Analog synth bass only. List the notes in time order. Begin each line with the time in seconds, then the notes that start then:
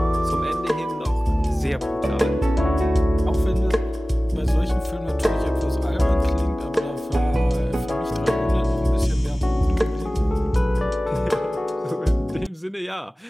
Already playing: E2
0.53 D2
1.07 D2
1.27 D2
1.82 C#2
2.04 C#2
2.58 D2
3.54 B1
4.10 B1
4.32 B1
4.87 C#2
5.08 C#2
5.24 G#1
5.46 C2
5.62 C2
5.99 C#2
6.59 B1
7.13 B1
7.35 B1
7.90 A1
8.11 A1
8.27 B1
9.03 B1
9.61 D2
10.17 C#2
10.54 B1
11.14 B1
12.07 A1